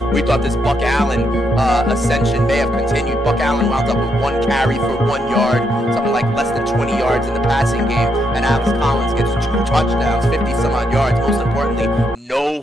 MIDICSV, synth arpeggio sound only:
0, 0, Header, 1, 2, 480
1, 0, Start_track
1, 0, Tempo, 697674
1, 81, Time_signature, 4, 2, 24, 8
1, 8359, End_track
2, 0, Start_track
2, 0, Title_t, "Synth arpeggio sound"
2, 0, Program_c, 0, 84
2, 81, Note_on_c, 0, 56, 80
2, 137, Note_off_c, 0, 56, 0
2, 202, Note_on_c, 0, 46, 76
2, 257, Note_off_c, 0, 46, 0
2, 322, Note_on_c, 0, 46, 74
2, 377, Note_off_c, 0, 46, 0
2, 443, Note_on_c, 0, 46, 75
2, 498, Note_off_c, 0, 46, 0
2, 682, Note_on_c, 0, 56, 76
2, 737, Note_off_c, 0, 56, 0
2, 802, Note_on_c, 0, 46, 74
2, 857, Note_off_c, 0, 46, 0
2, 922, Note_on_c, 0, 46, 75
2, 977, Note_off_c, 0, 46, 0
2, 1043, Note_on_c, 0, 46, 84
2, 1098, Note_off_c, 0, 46, 0
2, 1283, Note_on_c, 0, 56, 75
2, 1338, Note_off_c, 0, 56, 0
2, 1403, Note_on_c, 0, 46, 77
2, 1458, Note_off_c, 0, 46, 0
2, 1522, Note_on_c, 0, 46, 82
2, 1577, Note_off_c, 0, 46, 0
2, 1642, Note_on_c, 0, 46, 73
2, 1697, Note_off_c, 0, 46, 0
2, 1882, Note_on_c, 0, 56, 77
2, 1937, Note_off_c, 0, 56, 0
2, 2001, Note_on_c, 0, 46, 85
2, 2057, Note_off_c, 0, 46, 0
2, 2122, Note_on_c, 0, 46, 75
2, 2177, Note_off_c, 0, 46, 0
2, 2242, Note_on_c, 0, 46, 74
2, 2297, Note_off_c, 0, 46, 0
2, 2481, Note_on_c, 0, 56, 82
2, 2537, Note_off_c, 0, 56, 0
2, 2602, Note_on_c, 0, 46, 79
2, 2657, Note_off_c, 0, 46, 0
2, 2722, Note_on_c, 0, 46, 75
2, 2777, Note_off_c, 0, 46, 0
2, 2841, Note_on_c, 0, 46, 77
2, 2897, Note_off_c, 0, 46, 0
2, 3080, Note_on_c, 0, 56, 76
2, 3136, Note_off_c, 0, 56, 0
2, 3201, Note_on_c, 0, 46, 81
2, 3257, Note_off_c, 0, 46, 0
2, 3321, Note_on_c, 0, 46, 78
2, 3377, Note_off_c, 0, 46, 0
2, 3441, Note_on_c, 0, 46, 80
2, 3497, Note_off_c, 0, 46, 0
2, 3682, Note_on_c, 0, 56, 81
2, 3737, Note_off_c, 0, 56, 0
2, 3801, Note_on_c, 0, 46, 78
2, 3857, Note_off_c, 0, 46, 0
2, 3921, Note_on_c, 0, 46, 83
2, 3977, Note_off_c, 0, 46, 0
2, 4041, Note_on_c, 0, 46, 75
2, 4097, Note_off_c, 0, 46, 0
2, 4162, Note_on_c, 0, 56, 75
2, 4217, Note_off_c, 0, 56, 0
2, 4281, Note_on_c, 0, 46, 79
2, 4337, Note_off_c, 0, 46, 0
2, 4520, Note_on_c, 0, 46, 76
2, 4576, Note_off_c, 0, 46, 0
2, 4640, Note_on_c, 0, 46, 76
2, 4696, Note_off_c, 0, 46, 0
2, 4759, Note_on_c, 0, 56, 73
2, 4816, Note_off_c, 0, 56, 0
2, 4879, Note_on_c, 0, 46, 84
2, 4936, Note_off_c, 0, 46, 0
2, 5120, Note_on_c, 0, 46, 78
2, 5176, Note_off_c, 0, 46, 0
2, 5240, Note_on_c, 0, 46, 78
2, 5296, Note_off_c, 0, 46, 0
2, 5360, Note_on_c, 0, 56, 85
2, 5416, Note_off_c, 0, 56, 0
2, 5481, Note_on_c, 0, 46, 73
2, 5537, Note_off_c, 0, 46, 0
2, 5721, Note_on_c, 0, 46, 78
2, 5777, Note_off_c, 0, 46, 0
2, 5841, Note_on_c, 0, 46, 83
2, 5897, Note_off_c, 0, 46, 0
2, 5961, Note_on_c, 0, 56, 76
2, 6017, Note_off_c, 0, 56, 0
2, 6080, Note_on_c, 0, 46, 76
2, 6136, Note_off_c, 0, 46, 0
2, 6321, Note_on_c, 0, 46, 81
2, 6377, Note_off_c, 0, 46, 0
2, 6441, Note_on_c, 0, 46, 80
2, 6497, Note_off_c, 0, 46, 0
2, 6561, Note_on_c, 0, 56, 76
2, 6617, Note_off_c, 0, 56, 0
2, 6682, Note_on_c, 0, 46, 74
2, 6737, Note_off_c, 0, 46, 0
2, 6920, Note_on_c, 0, 46, 75
2, 6976, Note_off_c, 0, 46, 0
2, 7041, Note_on_c, 0, 46, 80
2, 7097, Note_off_c, 0, 46, 0
2, 7161, Note_on_c, 0, 56, 78
2, 7217, Note_off_c, 0, 56, 0
2, 7281, Note_on_c, 0, 46, 83
2, 7337, Note_off_c, 0, 46, 0
2, 7521, Note_on_c, 0, 46, 81
2, 7577, Note_off_c, 0, 46, 0
2, 7641, Note_on_c, 0, 46, 77
2, 7697, Note_off_c, 0, 46, 0
2, 7761, Note_on_c, 0, 56, 86
2, 7817, Note_off_c, 0, 56, 0
2, 7880, Note_on_c, 0, 46, 76
2, 7936, Note_off_c, 0, 46, 0
2, 8120, Note_on_c, 0, 46, 80
2, 8176, Note_off_c, 0, 46, 0
2, 8239, Note_on_c, 0, 46, 81
2, 8296, Note_off_c, 0, 46, 0
2, 8359, End_track
0, 0, End_of_file